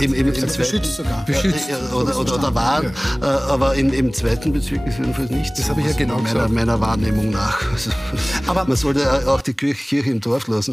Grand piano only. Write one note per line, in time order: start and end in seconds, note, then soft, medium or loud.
0.19 0.46 C#5 medium
0.47 0.77 C#5 medium
0.76 1.05 D#5 medium
1.05 1.31 F5 loud
1.34 1.52 D#5 medium
1.52 1.88 F#5 medium
4.76 5.03 F5 medium
5.05 5.34 F5 medium
5.33 5.59 F#5 medium
5.62 5.91 G#5 loud
5.90 6.09 F#5 medium
6.08 6.45 A#5 medium
7.05 7.32 C#5 medium
7.33 7.92 C#5 medium
7.90 8.72 D#5 medium
9.34 9.41 F#5 medium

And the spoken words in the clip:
Äh, im, im, im, im beschützt sogar. Beschützt. Äh, oder, oder, oder waren. Ja. Äh, aber im, im zweiten Bezirk ist jedenfalls nichts. Das so, habe ich ja genau meiner, gesagt. meiner Wahrnehmung nach. Also, aber man sollte auch die Kirche, Kirche im Dorf lassen.